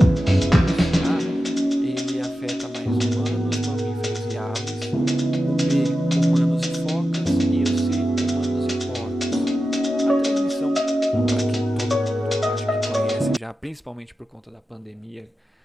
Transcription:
Already playing: analog synth pad G#3 B3 E4, fm electric piano B3 C#4 E4 B4, synth pluck B4
0.01 kick, closed hi-hat, maracas
0.16 snare, maracas
0.26 sub bass F#2, snare, closed hi-hat, open hi-hat
0.41 sub bass F#1, closed hi-hat, maracas
0.52 kick, snare, clap, closed hi-hat, maracas
0.67 snare, closed hi-hat, maracas
0.79 sub bass E1, snare, closed hi-hat, open hi-hat
0.93 snare, closed hi-hat, maracas
1.04 fm electric piano A#3 C#4 D#4 F#4, analog synth pad C#4 F#4 D#5, maracas
1.19 closed hi-hat, maracas
1.45 closed hi-hat, maracas
1.57 maracas
1.71 maracas
1.97 closed hi-hat, maracas
2.08 maracas
2.23 maracas
2.48 closed hi-hat, maracas
2.60 maracas
2.74 closed hi-hat, maracas
2.85 fm electric piano G#2 A#3 B3 D#4 F#4, analog synth pad G#4 A#4 F#5
3.00 closed hi-hat, maracas
3.11 maracas
3.26 closed hi-hat, maracas
3.52 closed hi-hat, maracas
3.63 maracas
3.78 maracas
4.04 closed hi-hat, maracas
4.15 maracas
4.30 maracas
4.55 closed hi-hat, maracas
4.67 maracas
4.82 closed hi-hat, maracas
4.92 fm electric piano C#3 G#3 B3 D#4 E4, analog synth pad E3 C#4 B4 D#5
5.07 closed hi-hat, maracas
5.19 maracas
5.33 closed hi-hat, maracas
5.59 closed hi-hat, maracas
5.70 maracas
5.85 maracas
6.11 closed hi-hat, maracas
6.22 maracas
6.36 maracas
6.63 closed hi-hat, maracas
6.74 maracas
6.88 closed hi-hat, maracas
7.14 closed hi-hat, maracas
7.25 fm electric piano F#2 G#3 B3 C#4 E4, analog synth pad B3 F#4 G#4 E5, maracas
7.40 closed hi-hat, maracas
7.66 closed hi-hat, maracas
7.77 maracas
7.92 maracas
8.18 closed hi-hat, maracas
8.28 maracas
8.43 maracas
8.69 closed hi-hat, maracas
8.80 maracas
8.95 closed hi-hat, maracas
9.21 closed hi-hat, maracas
9.32 fm electric piano A#3 C#4 D#4 F#4, analog synth pad C#4 D#5, maracas
9.47 closed hi-hat, maracas
9.73 closed hi-hat, maracas
9.84 maracas
9.99 maracas
10.10 synth pluck C#5
10.24 closed hi-hat, maracas
10.36 maracas
10.50 maracas
10.76 synth pluck D#5, closed hi-hat, maracas
10.88 maracas
11.02 closed hi-hat, maracas
11.13 fm electric piano G#2 A#3 B3 D#4 F#4, analog synth pad G#4 A#4 F#5
11.28 closed hi-hat, maracas
11.39 maracas
11.54 closed hi-hat, maracas
11.79 closed hi-hat, maracas
11.90 synth pluck C#5, maracas
12.06 maracas
12.31 closed hi-hat, maracas
12.42 synth pluck D#5, maracas
12.57 maracas
12.68 synth pluck D#5
12.82 closed hi-hat, maracas
12.94 synth pluck C#5, maracas
13.09 closed hi-hat, maracas
13.20 fm electric piano C#3 G#3 B3 D#4 E4, analog synth pad E3 C#4 B4 D#5

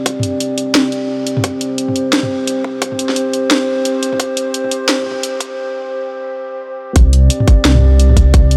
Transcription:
Already playing: analog synth pad C4 G4 D5
0.06 kick, closed hi-hat
0.20 closed hi-hat, mid tom
0.40 closed hi-hat
0.58 closed hi-hat
0.75 snare, closed hi-hat
0.92 closed hi-hat
1.27 closed hi-hat
1.37 mid tom
1.44 analog synth pad C5, kick, closed hi-hat
1.61 closed hi-hat
1.78 closed hi-hat
1.88 mid tom
1.96 closed hi-hat
2.13 snare, closed hi-hat
2.23 mid tom
2.47 closed hi-hat
2.64 kick
2.82 kick, closed hi-hat
2.92 mid tom
2.99 closed hi-hat
3.09 snare
3.16 closed hi-hat
3.33 closed hi-hat
3.51 snare, closed hi-hat
3.85 closed hi-hat
4.03 closed hi-hat
4.13 mid tom
4.20 kick, closed hi-hat
4.37 closed hi-hat
4.54 closed hi-hat
4.64 mid tom
4.71 closed hi-hat
4.89 snare, closed hi-hat
4.99 mid tom
5.03 mid tom
5.06 mid tom
5.11 mid tom
5.23 closed hi-hat
5.40 kick, closed hi-hat
6.96 detuned saw bass C2, analog synth pad C4 G4 D5, kick, closed hi-hat
7.13 closed hi-hat
7.30 closed hi-hat
7.40 mid tom
7.48 kick, closed hi-hat
7.65 detuned saw bass C2, snare, closed hi-hat
7.75 mid tom
7.82 detuned saw bass C2
8.00 closed hi-hat
8.09 mid tom
8.17 kick, closed hi-hat
8.34 detuned saw bass C2, kick, closed hi-hat
8.51 closed hi-hat

